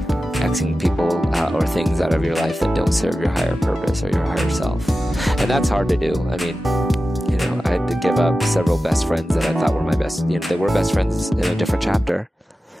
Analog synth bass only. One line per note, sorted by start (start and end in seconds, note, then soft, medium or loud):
0.09 0.28 A1 medium
0.35 0.54 B1 loud
0.60 0.79 D#2 medium
0.85 0.95 E2 loud
1.23 1.32 D2 medium
1.35 1.54 E2 medium
1.86 2.05 E2 loud
2.11 2.30 D2 medium
2.62 2.80 A1 loud
2.87 2.97 A1 loud
3.25 3.34 A1 loud
3.37 3.56 B1 loud
3.88 4.06 A1 loud
4.13 4.31 B1 medium
4.38 4.57 C#2 loud
4.63 4.82 A#1 loud
4.88 5.17 B1 loud
5.27 5.36 B1 medium
5.39 5.58 B2 loud
5.77 5.96 B1 medium
6.14 6.33 B1 medium
6.65 6.84 B1 loud
6.90 7.19 B1 loud
7.28 7.37 B1 loud
7.40 7.59 B2 loud
7.79 7.98 B1 medium
8.16 8.35 B1 loud
8.41 8.60 A1 loud
8.67 8.85 D#2 medium
8.92 9.21 E2 loud
9.30 9.39 E2 medium
9.42 9.61 E3 loud
9.81 10.00 E2 loud
10.18 10.37 E2 medium
10.68 10.87 A1 loud
10.93 11.22 A1 loud
11.32 11.41 A1 medium
11.44 11.63 A2 loud
11.82 12.01 A1 loud